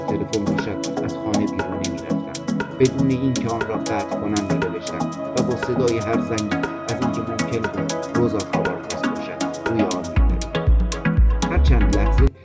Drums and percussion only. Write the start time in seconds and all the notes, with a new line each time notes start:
0.08 shaker
0.33 closed hi-hat, shaker
0.46 shaker
0.59 cross-stick, shaker
0.84 closed hi-hat, shaker
0.97 shaker
1.09 shaker
1.34 closed hi-hat, shaker
1.47 shaker
1.59 cross-stick, shaker
1.84 closed hi-hat, shaker
1.98 shaker
2.10 shaker
2.35 closed hi-hat, shaker
2.48 shaker
2.60 cross-stick, shaker
2.85 closed hi-hat, shaker
2.99 shaker
3.10 shaker
3.36 closed hi-hat, shaker
3.49 shaker
3.61 cross-stick, shaker
3.86 closed hi-hat, shaker
3.99 shaker
4.11 shaker
4.37 closed hi-hat, shaker
4.50 shaker
4.62 cross-stick, shaker
4.87 closed hi-hat, shaker
5.00 shaker
5.12 shaker
5.37 closed hi-hat, shaker
5.51 shaker
5.63 cross-stick, shaker
5.88 closed hi-hat, shaker
6.01 shaker
6.13 shaker
6.38 closed hi-hat, shaker
6.51 shaker
6.63 cross-stick, shaker
6.89 closed hi-hat, shaker
7.02 shaker
7.14 shaker
7.39 closed hi-hat, shaker
7.52 shaker
7.64 cross-stick, shaker
7.89 closed hi-hat, shaker
8.03 shaker
8.15 shaker
8.40 closed hi-hat, shaker
8.53 shaker
8.65 cross-stick, shaker
8.90 closed hi-hat, shaker
9.03 cross-stick, shaker
9.16 shaker
9.41 closed hi-hat, shaker
9.54 shaker
9.66 cross-stick, shaker
9.91 closed hi-hat, shaker
10.04 shaker
10.16 kick, low woodblock
10.30 low conga
10.42 closed hi-hat
10.55 low woodblock
10.67 kick
10.80 low conga
10.92 closed hi-hat, low woodblock
11.17 kick
11.30 low woodblock
11.42 closed hi-hat, low conga
11.68 kick, low woodblock
11.93 closed hi-hat
12.06 low woodblock
12.18 kick